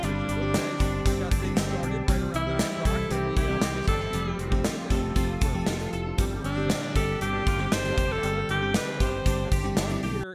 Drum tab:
HH |x-x-x-x-x-x-x-x-|x-x-x-x-x-x-x-x-|x-x-x-x-x-x-xxx-|x-x-x-x-x-x-xxx-|
SD |----o-------o---|----o-------o---|----o-------o---|----o-------o---|
BD |------o-o-o-----|o-----o---o---o-|---o--o-o-o-----|o-----o---o---o-|

HH |x-x-x-x-x-x-xxo-|
SD |----o-------o---|
BD |------o-o-o-----|